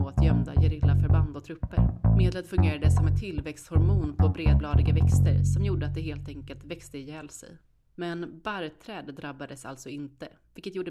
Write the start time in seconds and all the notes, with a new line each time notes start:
0.18 C#2
0.30 A#1
0.57 F1
0.83 F#1
1.10 F#1
1.63 muted picked electric bass stroke
1.78 A#1
1.89 muted picked electric bass stroke
2.05 A1
2.58 F#2
2.84 F1
2.96 F#1
3.38 muted picked electric bass stroke
3.76 F#1
4.04 muted picked electric bass stroke
4.20 F#2
4.46 C#2
4.74 D#1
4.86 E1
5.01 F1
5.12 F#1